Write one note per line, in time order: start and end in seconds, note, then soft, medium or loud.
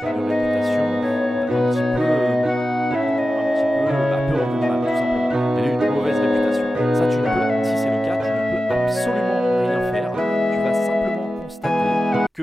0.02 0.98 G#2 soft
0.02 1.04 G#2 medium
0.02 1.45 B3 soft
0.02 1.46 B3 medium
0.02 1.45 D#4 soft
0.02 1.46 D#4 medium
0.02 1.46 G#4 soft
0.02 0.11 E5 medium
0.30 1.01 D#5 medium
1.02 1.46 A2 soft
1.02 1.50 A2 medium
1.02 1.49 C#5 medium
1.47 2.92 B2 medium
1.47 2.91 B2 soft
1.47 1.94 B3 soft
1.47 1.97 B3 medium
1.47 1.95 D#4 soft
1.47 1.97 D#4 medium
1.47 1.96 F#4 soft
1.47 1.74 B4 medium
1.76 1.98 C#5 medium
1.95 2.42 B3 soft
1.95 2.46 B3 medium
1.95 2.43 D#4 soft
1.95 2.45 D#4 medium
1.95 2.44 F#4 soft
1.99 2.46 D#5 medium
2.43 2.91 B3 soft
2.43 2.96 B3 soft
2.43 2.90 D#4 soft
2.43 2.95 D#4 medium
2.43 2.92 F#4 soft
2.43 2.97 F#5 medium
2.91 3.86 A2 soft
2.91 3.85 C#4 soft
2.91 3.86 E4 soft
2.91 3.89 E4 medium
2.91 3.87 A4 soft
2.95 3.92 A2 medium
2.95 3.89 C#4 medium
2.95 3.20 E5 medium
3.18 3.92 D#5 medium
3.86 4.34 C#3 medium
3.86 4.35 C#4 soft
3.86 4.39 C#4 medium
3.86 4.34 E4 soft
3.86 4.37 E4 medium
3.86 4.36 A4 soft
3.86 4.37 C#5 medium
3.91 4.40 C#3 medium
4.35 5.33 B2 medium
4.35 5.30 B2 medium
4.35 4.81 B3 soft
4.35 4.85 B3 medium
4.35 4.83 E4 soft
4.35 4.85 E4 medium
4.35 4.84 F#4 soft
4.35 4.43 B4 medium
4.61 4.67 D#5 medium
4.82 5.29 B3 soft
4.82 5.33 B3 medium
4.82 5.31 E4 soft
4.82 5.33 E4 medium
4.82 5.32 F#4 soft
4.82 5.33 E5 medium
5.30 5.81 B2 medium
5.30 5.78 B3 soft
5.30 5.81 B3 medium
5.30 5.79 D#4 soft
5.30 5.81 D#4 medium
5.30 5.80 F#4 soft
5.34 5.78 B2 medium
5.79 6.80 G#2 medium
5.79 6.74 G#2 medium
5.79 6.74 B3 soft
5.79 6.74 B3 medium
5.79 6.74 D#4 soft
5.79 6.74 D#4 medium
5.79 6.75 G#4 soft
5.79 5.87 D#5 medium
6.06 6.77 C#5 medium
6.75 7.28 B2 medium
6.75 7.23 B2 medium
6.75 7.23 B3 soft
6.75 7.28 B3 medium
6.75 7.24 D#4 soft
6.75 7.26 D#4 medium
6.75 7.25 G#4 medium
6.75 7.27 B4 medium
7.23 8.54 A2 medium
7.23 8.18 A3 soft
7.23 8.06 A3 medium
7.23 8.19 C#4 soft
7.23 8.21 C#4 medium
7.23 8.20 C#5 soft
7.23 7.51 F#5 loud
7.27 8.68 A2 medium
7.50 8.23 E5 medium
8.20 8.68 A3 soft
8.20 8.70 A3 medium
8.20 8.69 C#4 soft
8.20 8.70 C#4 medium
8.20 8.70 C#5 soft
8.20 8.72 E5 medium
8.69 10.13 B2 medium
8.69 10.14 F#3 medium
8.69 10.14 B3 medium
8.69 10.12 F#4 soft
8.69 10.13 B4 soft
8.69 8.94 D#5 medium
8.95 9.42 C#5 medium
9.42 9.66 B4 medium
9.67 9.92 C#5 medium
9.93 9.99 D#5 medium
10.14 11.38 E3 medium
10.14 11.36 E3 soft
10.14 11.59 G#3 soft
10.14 11.38 G#3 medium
10.14 11.42 B3 medium
10.14 11.60 E4 soft
10.14 11.60 B4 soft
10.14 11.14 E5 medium
11.64 12.27 E3 medium
11.64 12.27 G#3 medium
11.64 12.27 B3 medium
11.64 12.14 G#5 loud
12.12 12.27 G#3 medium
12.12 12.27 E4 medium
12.12 12.27 B4 medium
12.12 12.27 F#5 medium